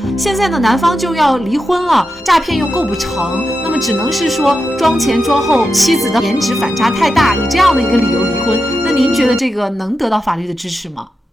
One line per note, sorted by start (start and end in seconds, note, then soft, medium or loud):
0.00 0.83 C2 soft
0.00 2.50 C5 soft
0.05 1.70 G3 medium
0.05 2.50 G3 soft
0.05 1.66 E4 medium
0.05 2.51 E4 soft
0.84 2.46 E4 soft
0.84 2.46 G4 soft
0.84 2.46 C5 soft
1.69 2.46 F6 medium
2.50 4.80 C2 medium
2.50 4.81 G3 medium
2.50 7.14 G4 medium
2.50 4.81 C5 medium
2.50 2.89 E6 loud
2.70 3.02 C5 medium
2.88 3.20 G4 medium
2.88 4.81 E6 loud
3.10 3.41 C5 medium
3.28 3.60 C4 medium
3.28 3.69 E4 medium
3.48 3.79 C5 medium
3.66 4.09 F4 medium
3.66 3.98 G4 medium
3.86 4.18 C5 medium
4.07 4.38 G4 medium
4.07 4.47 G4 medium
4.26 4.57 C5 medium
4.45 4.76 C4 medium
4.45 4.84 E4 medium
4.65 4.85 C5 medium
4.84 7.12 D#2 medium
4.84 7.17 A#3 medium
4.84 5.63 G4 medium
4.84 9.39 A#4 medium
4.84 5.61 D#6 loud
5.05 5.36 G4 medium
5.25 5.55 A#4 medium
5.43 5.74 G4 medium
5.62 5.94 G3 medium
5.62 6.03 F4 medium
5.62 6.39 C6 loud
5.82 6.13 G4 medium
6.00 6.42 D#4 medium
6.00 6.31 A#4 medium
6.20 6.51 G4 medium
6.39 6.71 G3 medium
6.39 6.79 C4 medium
6.39 7.16 D#6 loud
6.59 6.90 G4 medium
6.78 7.09 G3 medium
6.78 7.16 A#3 medium
6.98 7.17 G4 medium
7.17 9.39 C#2 medium
7.17 9.39 C#4 medium
7.17 9.39 F4 medium
7.17 7.53 F6 loud
7.36 7.67 A#4 medium
7.54 7.86 C#5 medium
7.54 9.39 F6 loud
7.75 8.05 A#4 medium
7.93 8.23 A#3 medium
8.13 8.43 A#4 medium
8.33 8.62 C#5 medium
8.51 8.81 A#4 medium
8.70 9.00 F4 medium
8.89 9.19 A#4 medium
9.08 9.38 A#3 medium
9.25 9.39 A#4 medium